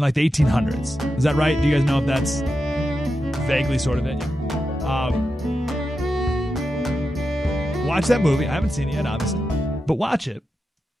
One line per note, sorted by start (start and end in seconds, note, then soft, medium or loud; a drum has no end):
0.40 1.26 D2 loud
0.40 0.71 D3 medium
0.40 0.70 E3 medium
0.40 0.70 A3 medium
0.40 0.70 A3 loud
0.40 2.42 C#4 medium
0.40 0.71 C#4 medium
0.40 2.43 A4 medium
0.40 0.72 A4 medium
0.40 kick loud
0.44 2.44 E5 medium
0.71 0.99 E3 medium
0.71 1.00 A3 medium
0.71 0.84 B3 medium
0.71 1.00 C#4 medium
0.71 1.00 A4 medium
0.71 tambourine medium
1.00 1.30 D3 medium
1.00 1.28 E3 medium
1.00 1.29 A3 medium
1.00 1.14 C#4 loud
1.00 1.30 C#4 medium
1.00 1.30 A4 medium
1.00 clap loud
1.29 1.58 C#2 medium
1.29 1.46 E3 medium
1.29 1.46 A3 medium
1.29 1.45 C#4 medium
1.29 1.90 E4 loud
1.29 1.44 A4 medium
1.29 tambourine medium
1.45 1.76 A3 soft
1.45 1.75 C#4 medium
1.45 1.74 A4 medium
1.58 1.83 A1 medium
1.58 kick loud
1.75 1.87 A3 soft
1.75 1.88 C#4 soft
1.75 1.88 A4 medium
1.87 2.12 D2 medium
1.87 2.04 E3 medium
1.87 2.04 A3 medium
1.87 2.48 C#4 medium
1.87 2.05 C#4 medium
1.87 2.03 A4 medium
1.87 clap medium
1.87 tambourine medium
2.04 2.17 A3 soft
2.04 2.18 C#4 soft
2.04 2.18 A4 medium
2.17 2.41 C#2 medium
2.17 2.47 D3 medium
2.17 2.45 E3 medium
2.17 2.46 A3 medium
2.17 2.47 C#4 medium
2.17 2.48 A4 medium
2.17 clap loud
2.44 2.71 D2 loud
2.44 2.75 E3 medium
2.44 2.76 A3 medium
2.44 4.76 D4 medium
2.44 3.08 D4 loud
2.44 2.76 E4 medium
2.44 4.77 F#4 medium
2.44 kick loud
2.44 tambourine medium
2.48 2.76 F#4 medium
2.48 4.49 E5 medium
2.75 3.60 D2 loud
2.75 3.06 D3 medium
2.75 3.04 E3 medium
2.75 3.05 A3 medium
2.75 3.05 E4 medium
2.75 3.06 F#4 medium
3.05 3.34 E3 medium
3.05 3.35 A3 medium
3.05 3.22 B3 medium
3.05 3.35 E4 medium
3.05 3.36 F#4 medium
3.05 tambourine medium
3.23 3.35 C#4 medium
3.34 3.64 D3 medium
3.34 3.62 E3 medium
3.34 3.64 A3 medium
3.34 3.91 D4 medium
3.34 3.64 E4 medium
3.34 3.65 F#4 medium
3.34 clap loud
3.63 3.88 C#2 medium
3.63 3.80 E3 medium
3.63 3.81 A3 medium
3.63 3.80 E4 medium
3.63 3.79 F#4 medium
3.63 tambourine medium
3.80 4.10 A3 medium
3.80 4.09 E4 medium
3.80 4.08 F#4 medium
3.93 4.17 D2 medium
3.93 kick loud
4.09 4.23 A3 medium
4.09 4.23 E4 medium
4.09 4.23 F#4 medium
4.21 4.46 D2 medium
4.21 4.39 E3 medium
4.21 4.39 A3 medium
4.21 4.39 E4 medium
4.21 4.38 F#4 medium
4.21 clap medium
4.21 tambourine medium
4.39 4.52 A3 medium
4.39 4.52 E4 medium
4.39 4.52 F#4 medium
4.51 4.76 D2 medium
4.51 4.81 D3 medium
4.51 4.80 E3 loud
4.51 4.81 A3 loud
4.51 4.82 E4 loud
4.51 4.82 F#4 loud
4.51 4.68 E5 medium
4.51 4.67 A5 medium
4.51 clap loud
4.68 4.81 C#5 medium
4.68 4.81 F#5 medium
4.80 5.05 C#2 loud
4.80 5.11 E3 medium
4.80 5.11 A3 medium
4.80 5.12 E4 medium
4.80 5.11 F#4 medium
4.80 4.97 B4 medium
4.80 4.97 E5 medium
4.80 tambourine medium
4.97 5.09 A4 medium
4.97 5.11 D5 medium
5.08 5.94 D2 loud
5.08 5.40 D3 medium
5.08 5.38 F#3 medium
5.08 7.40 B3 medium
5.08 5.40 B3 medium
5.08 5.40 F#4 medium
5.08 7.41 A4 medium
5.08 5.41 A4 medium
5.08 7.42 D5 medium
5.08 kick loud
5.13 5.26 A3 loud
5.39 5.68 F#3 medium
5.39 5.72 B3 loud
5.39 5.69 B3 medium
5.39 5.69 F#4 medium
5.39 5.70 A4 medium
5.39 tambourine medium
5.69 5.99 D3 medium
5.69 5.97 F#3 medium
5.69 5.98 B3 medium
5.69 5.99 D4 loud
5.69 5.98 F#4 medium
5.69 6.00 A4 medium
5.69 clap loud
5.98 6.23 C#2 loud
5.98 6.15 F#3 medium
5.98 6.15 B3 medium
5.98 6.15 F#4 medium
5.98 6.54 F#4 loud
5.98 6.13 A4 medium
5.98 tambourine medium
6.15 6.45 B3 soft
6.15 6.44 F#4 medium
6.15 6.43 A4 medium
6.27 6.57 A1 medium
6.27 kick loud
6.44 6.57 B3 soft
6.44 6.57 F#4 medium
6.44 6.57 A4 medium
6.57 6.81 D2 medium
6.57 6.73 F#3 medium
6.57 6.74 B3 medium
6.57 7.12 D4 loud
6.57 6.73 F#4 medium
6.57 6.72 A4 medium
6.57 clap medium
6.57 tambourine medium
6.73 6.86 B3 soft
6.73 6.86 F#4 soft
6.73 6.86 A4 medium
6.86 7.10 C#2 medium
6.86 7.15 D3 medium
6.86 7.14 F#3 medium
6.86 7.15 B3 medium
6.86 7.16 F#4 medium
6.86 7.16 A4 loud
6.86 clap loud
7.15 7.39 C#2 medium
7.15 7.45 F#3 medium
7.15 7.45 B3 medium
7.15 7.76 D4 loud
7.15 7.46 F#4 medium
7.15 7.46 A4 medium
7.15 tambourine medium
7.43 8.29 D2 loud
7.43 7.74 D3 medium
7.43 7.73 G3 medium
7.43 9.44 A3 medium
7.43 7.74 A3 medium
7.43 9.45 G4 medium
7.43 7.75 G4 medium
7.43 9.46 B4 medium
7.43 kick loud
7.47 7.75 B4 medium
7.74 8.03 G3 medium
7.74 8.03 A3 medium
7.74 7.91 F#4 loud
7.74 8.03 G4 medium
7.74 8.04 B4 medium
7.74 tambourine medium
7.91 7.97 E4 medium
8.03 8.33 D3 medium
8.03 8.31 G3 medium
8.03 8.32 A3 medium
8.03 8.58 D4 medium
8.03 8.33 G4 medium
8.03 8.34 B4 medium
8.03 clap loud
8.33 8.57 D2 medium
8.33 8.49 G3 medium
8.33 8.49 A3 medium
8.33 8.49 G4 medium
8.33 8.47 B4 medium
8.33 tambourine medium
8.49 8.79 A3 soft
8.49 8.78 G4 medium
8.49 8.76 B4 medium
8.62 8.86 C#2 medium
8.62 kick loud
8.78 8.91 A3 medium
8.78 8.92 G4 medium
8.78 8.91 B4 medium
8.91 9.15 D2 medium
8.91 9.07 G3 medium
8.91 9.08 A3 medium
8.91 9.08 G4 medium
8.91 9.06 B4 medium
8.91 tambourine medium
9.08 9.20 A3 soft
9.08 9.21 G4 medium
9.08 9.21 B4 medium
9.20 9.45 D2 medium
9.20 9.48 D3 loud
9.20 9.50 G3 loud
9.20 9.50 A3 medium
9.20 9.50 G4 medium
9.20 9.50 B4 loud
9.20 clap loud
9.50 9.77 D2 loud
9.50 9.74 D3 medium
9.50 9.74 E3 medium
9.50 9.74 A3 medium
9.50 9.77 D4 medium
9.50 9.74 E4 medium
9.50 9.77 F#4 medium
9.50 9.75 F#4 medium
9.50 9.77 E5 medium
9.50 kick medium
9.50 crash medium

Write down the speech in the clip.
like the 1800s. Is that right? Do you guys know if that's vaguely sort of it? Yeah. Um, watch that movie. I haven't seen it yet, obviously, but watch it.